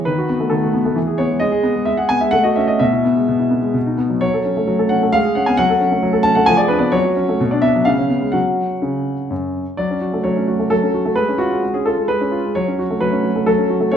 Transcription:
0.05 D#3 B4
0.18 F#4
0.29 B3
0.40 A3
0.50 D#3 A4
0.63 F#4
0.74 B3
0.85 A3
0.96 E3
1.07 G#4
1.18 B3 C#5
1.30 G#3
1.40 G#3 D#5
1.52 G#4
1.63 B3
1.75 G#3
1.85 G#3 E5
1.97 G#4 F#5
2.09 B3 G#5
2.21 G#3 E5
2.31 A3 F#5
2.43 F#4 D#5
2.56 C#4 E5
2.68 F#4 D#5
2.79 B2 E5
2.93 E4
3.04 B3
3.16 G#3
3.28 B2
3.39 E4
3.51 B3
3.62 G#3
3.74 B2
3.86 D#4
3.97 B3
4.10 F#3
4.21 F#3 C#5
4.34 A4
4.45 C#4
4.57 A3
4.67 F#3
4.79 A4
4.89 C#4 F#5
5.03 A3
5.12 G#3 F5
5.25 G#4
5.35 C#4 F#5
5.46 B3 G#5
5.57 F#3 F#5
5.70 A4
5.81 C#4
5.92 A3
6.03 F#3
6.13 A4
6.23 C#4 A5
6.35 A3 F#5
6.46 F3 G#5
6.57 G#4 D5
6.68 D4 B4
6.79 B3 D5
6.92 F#3 C#5
7.05 F#4
7.16 C#4
7.29 A3
7.40 B2
7.51 D4 D5
7.62 B3 E5
7.76 F#3
7.85 C#3 F5
7.98 C#4
8.10 B3
8.21 G#3
8.32 F#3 C#4 F#4 F#5
8.82 C#3
9.30 F#2
9.77 F#3 D5
9.91 C#4
10.02 F#4
10.13 A3
10.24 F#3 C#5
10.37 C#4
10.48 F#4
10.59 A3
10.70 F#3 A4
10.83 C#4
10.94 F#4
11.05 A3
11.16 G#3 B4
11.29 C#4
11.38 F4 F#4
11.52 G#3
11.63 G#3
11.74 C#4 G#4
11.85 F4 A4
11.97 G#3
12.08 G#3 B4
12.21 C#4
12.32 F4
12.45 G#3
12.55 F#3 C#5
12.68 C#4
12.79 F#4
12.90 A3
13.01 F#3 B4
13.12 C#4
13.24 F#4
13.36 A3
13.46 F#3 A4
13.58 C#4
13.70 F#4
13.80 A3
13.91 A3 C#5

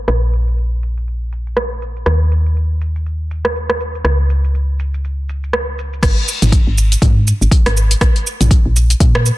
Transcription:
0.08 A#1, cross-stick, shaker
0.33 shaker
0.48 shaker
0.58 shaker
0.83 shaker
0.97 shaker
1.08 shaker
1.32 shaker
1.47 shaker
1.57 cross-stick, shaker
1.82 shaker
1.96 shaker
2.06 D#2, cross-stick, shaker
2.32 shaker
2.46 shaker
2.57 shaker
2.81 shaker
2.96 shaker
3.06 shaker
3.31 shaker
3.45 cross-stick, shaker
3.56 shaker
3.70 cross-stick
3.80 shaker
3.95 shaker
4.04 C#2, cross-stick, shaker
4.30 shaker
4.44 shaker
4.55 shaker
4.79 shaker
4.94 shaker
5.04 shaker
5.29 shaker
5.44 shaker
5.53 cross-stick, shaker
5.79 shaker
5.93 shaker
6.03 G#1, kick, cross-stick, closed hi-hat, crash, shaker
6.28 shaker
6.42 G#1, closed hi-hat, mid tom, shaker
6.52 kick, closed hi-hat, shaker
6.67 G#1
6.78 shaker
6.92 closed hi-hat, shaker
7.02 G#2, kick, closed hi-hat, mid tom, shaker
7.27 shaker
7.41 G#1, shaker
7.51 kick, closed hi-hat, shaker
7.66 G#1, cross-stick, closed hi-hat
7.77 shaker
7.91 closed hi-hat, shaker
8.01 A#1, kick, cross-stick, closed hi-hat, shaker
8.16 closed hi-hat
8.27 shaker
8.41 A#1, closed hi-hat, mid tom, shaker
8.51 kick, closed hi-hat, shaker
8.65 A#1
8.76 shaker
8.90 closed hi-hat, shaker
9.00 A#2, kick, closed hi-hat, shaker
9.15 cross-stick
9.26 shaker

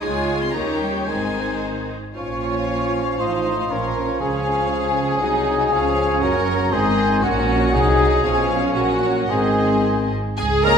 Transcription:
0.02 C#2 G#3 F4 G#4 C#5 G#5 G#6
0.41 C4 C6
0.53 D#2 D#3 G3 A#3 C#4 D#4 G4 C#5 A#5 G6
0.80 G3 G5
1.07 G#1 D#3 G#3 C4 D#4 G#4 C5 G#5 G#6
2.16 A#1 A#2 F3 C#4 F4 C#5 F5 C#6
3.19 A1 A2 D#4 F4 C5 D#5 C6
3.70 A#1 A#2 C#4 A#4 C#5 A#5
4.21 C#2 C#3 F3 G#4 F5 G#5
5.21 C2 C3 F#3 D#4 D#5 F#5
5.72 C#2 C#3 F3 C#4 C#5 F5
6.23 F#1 F#2 F#3 F#4 A#4 F#5 A#5
6.72 G#1 G#2 D#3 C4 G#4 C5 D#5 G#5
7.22 A#1 A#2 F#3 C#4 F#4 A#4 C#5 F#5
7.73 C2 C3 D#4 G#4 D#5 G#5
8.24 B1 B2 F3 C#4 C#5 F5
8.75 A#1 A#2 F#3 F#4 A#4 F#5
9.29 G#1 G#2 D#3 C4 G#4 C5 D#5 G#5
10.38 C#2 G#3 G#4 G#5
10.64 F3 G#3 A#3 C#4 G#4 A#4 A#5 F6

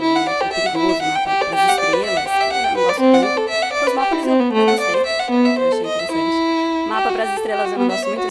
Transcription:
0.01 E4
0.16 F#5
0.29 D5
0.41 G4
0.53 E5
0.66 F#5
0.77 E4
0.89 E5
1.02 F#5
1.15 G5
1.28 G4
1.42 D5
1.55 G4
1.68 F#5
1.80 D5
1.93 B4
2.05 E5
2.17 F#5
2.28 G4
2.41 E5
2.52 F#5
2.64 G5
2.77 B4
2.89 D5
3.00 C4
3.14 F#5
3.25 D5
3.37 A4
3.49 E5
3.62 F#5
3.73 D5
3.87 B4
3.99 G4
4.13 E4
4.25 C4
4.40 B3
4.53 A3
4.68 F#5
4.80 D5
4.94 C5
5.06 E5
5.19 F#5
5.30 B3
5.45 E5
5.58 C5
5.72 A4
5.86 D#5
5.99 E5
6.12 E4
6.95 G4
7.09 F#4
7.22 G4
7.36 A4
7.50 G4
7.65 F#4
7.78 B3
7.91 E5
8.05 C#5
8.18 F#4

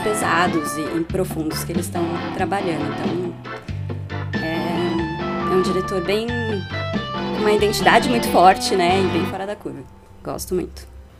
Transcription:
Already playing: A2
0.00 D3 C4 E4 F#4 E5
0.20 A2 E4 F#4 A4 C5 D5, snare, ride
0.33 D3 C4 E4 F#4
0.45 A2 D5, snare, ride
0.66 muted overdriven electric guitar stroke
0.85 E4 F#4 A4 C5, snare, ride
1.09 D2, kick, ride
1.31 muted overdriven electric guitar stroke
1.50 D2 E4 F#4 A4 C5, snare, ride
1.74 G2, muted overdriven electric guitar stroke, snare, ride
1.95 D3 C4 E4 F#4
2.14 D3 C4 E4 F#4 A4 C5, snare, ride
2.39 A2, muted overdriven electric guitar stroke, kick, snare, ride
2.60 D3 C4 E4 F#4
2.80 A2 E4 F#4 A4 C5, snare, ride
2.92 D3 C4 E4 F#4
3.03 B2, snare, ride
3.24 muted overdriven electric guitar stroke
3.44 E4 F#4 A4 C5, snare, ride
3.68 G1, kick, ride
3.90 muted overdriven electric guitar stroke
4.10 G1 D4 F4 A4 B4, snare, ride
4.33 B1 A5, muted overdriven electric guitar stroke, snare, ride
4.54 G3 B3 F4 A4
4.75 B1 G3 B3 D4 F4 A4 B4 B5, snare, ride
4.98 D2 A5, muted overdriven electric guitar stroke, kick, snare, ride
5.19 G3 B3 F4 A4 E5
5.39 D2 D4 F4 A4 B4 D5, snare, ride
5.52 G3 B3 F4 A4
5.63 D2 D5, snare, ride
5.84 muted overdriven electric guitar stroke
6.04 D4 F4 A4 B4, snare, ride
6.28 G1 A5, kick, ride
6.49 G5, muted overdriven electric guitar stroke
6.70 G1 D4 F4 A4 B4 E5, snare, ride
6.93 C2 D5, muted overdriven electric guitar stroke, snare, ride
7.14 G3 B3 F4 A4 B4
7.34 G3 B3 D4 F4 A4 B4, snare, ride
7.38 A4
7.59 D2 G4, muted overdriven electric guitar stroke, kick, snare, ride
7.79 G3 B3 E4 F4 A4
7.99 D2 D4 F4 A4 D5, snare, ride
8.03 D4
8.12 G3 B3 F4 A4
8.23 E2 B3, snare, ride
8.44 muted overdriven electric guitar stroke
8.65 D4 F4 A4 B4, snare, ride
8.88 G1 G3 B3 D4 F4 A4 B4, kick, splash

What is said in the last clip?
pesados e, e profundos que eles estão trabalhando. Então, é um, é um diretor bem. com uma identidade muito forte, né? E bem fora da curva. Gosto muito.